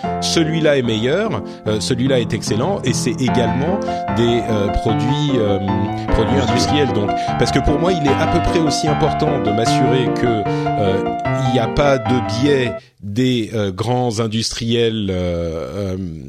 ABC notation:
X:1
M:2/4
L:1/16
Q:1/4=75
K:F
V:1 name="Upright piano"
[Acf]8- | [Acf]4 z4 | f a c f a f c f | ^f a c f a f c f |
f g =B f g f B f | g f =B f g f B f | [K:Bb] f B F f B f B f | =e g B e g e B e |]
V:2 name="Upright piano" clef=bass
F,,2 [F,A,C]2 C,,2 [F,A,C]2 | F,,2 [E,,,E,,]2 [D,,,D,,]2 [E,,,E,,]2 | [F,,A,]2 [F,A,C]2 C,,2 [F,A,C]2 | D,2 [^F,CD]2 A,,2 [^F,,,^F,,]2 |
[G,,=B,]2 [F,B,D]2 D,,2 [F,B,D]2 | [G,,=B,]2 [F,B,D]2 D,,2 [F,B,D]2 | [K:Bb] D,2 [F,B,D]2 D,2 [F,B,D]2 | C,2 [G,B,]2 G,,2 [G,B,]2 |]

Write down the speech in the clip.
Celui-là est meilleur, euh, celui-là est excellent, et c'est également des euh, produits euh, produits industriels. Donc, parce que pour moi, il est à peu près aussi important de m'assurer que il n'y a pas de biais des euh, grands industriels euh, euh,